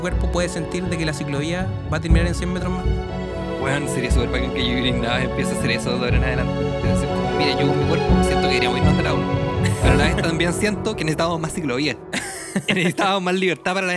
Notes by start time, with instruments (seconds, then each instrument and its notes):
Already playing: french horn section F#3, string section F#4 B4, viola section B4, violin section B4 B5
0.10 double bass section F#1, cello section F#2, trombone section A2, string section C#4 C#5 F#5, french horn section C#4, violin section A4 A5, viola section C#5, taiko
0.36 double bass section F#1, cello section F#2
0.61 double bass section F#1, cello section F#2
0.85 double bass section F#1, cello section F#2, taiko
1.11 double bass section F#1, cello section F#2
1.36 double bass section F#1, cello section F#2, taiko mid
1.60 double bass section F#1, cello section F#2, taiko low-mid
1.85 taiko low
2.09 double bass section F#1, cello section F#2, trombone section F#3 A3, french horn section C#4, string section C#4 A4 C#5 F#5, viola section A4, violin section C#5, taiko
2.35 double bass section F#1, cello section F#2
2.58 double bass section F#1, cello section F#2, french horn section F#4, violin section F#5
2.84 double bass section F#1, cello section F#2, taiko
3.08 double bass section F#1, cello section F#2, french horn section E4, viola section B4, violin section E5
3.35 double bass section F#1, cello section F#2
3.60 double bass section F#1, cello section F#2
3.85 double bass section F#1, cello section F#2
4.09 double bass section F#1, cello section F#2, french horn section C#4, viola section A4, violin section C#5, taiko
4.35 double bass section F#1, cello section F#2
4.60 double bass section F#1, cello section F#2, viola section C#5
4.84 double bass section F#1, cello section F#2, french horn section B3, violin section B4, taiko
5.10 double bass section F#1, cello section F#2, french horn section A3, violin section A4
5.36 double bass section F#1, cello section F#2
5.60 double bass section F#1, cello section F#2
5.85 double bass section F#1, cello section F#2, taiko mid
6.09 double bass section F#1, cello section F#2, trombone section F#3 A3, string section C#4 A4 C#5 F#5, french horn section C#4, viola section A4, violin section C#5, taiko
6.35 double bass section F#1, cello section F#2
6.60 double bass section F#1, cello section F#2
6.84 double bass section F#1, cello section F#2, taiko
7.09 double bass section F#1, cello section F#2, french horn section F#4, viola section B4, violin section F#5
7.34 double bass section F#1, cello section F#2
7.59 double bass section F#1, cello section F#2, viola section A4
7.82 double bass section F#1, cello section F#2, french horn section G#4, violin section G#5, taiko mid
8.07 double bass section F#1, cello section F#2, french horn section F#4, viola section C#5, violin section F#5, taiko
8.33 double bass section F#1, cello section F#2
8.58 double bass section F#1, cello section F#2, viola section B4
8.83 double bass section F#1, cello section F#2, french horn section E4, violin section E5, taiko
9.07 double bass section F#1, cello section F#2, french horn section C#4, violin section C#5
9.33 double bass section F#1, cello section F#2, taiko mid
9.57 double bass section F#1, cello section F#2, viola section A4, taiko low-mid
9.82 double bass section F#1, cello section F#2, trombone section E3 A3, string section C#4 A4 C#5 E5, viola section E4 A4, french horn section F#4, violin section F#5, taiko, tam-tam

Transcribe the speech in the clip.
cuerpo puede sentir de que la ciclovía va a terminar en 100 metros más. Weón, sería súper bacán que Yuri Navas empiece a hacer eso de ahora en adelante. A decir como, mira, yo con mi cuerpo siento que deberíamos irnos de la ONU. Pero a la vez también siento que necesitamos más ciclovía. Y necesitamos más libertad para las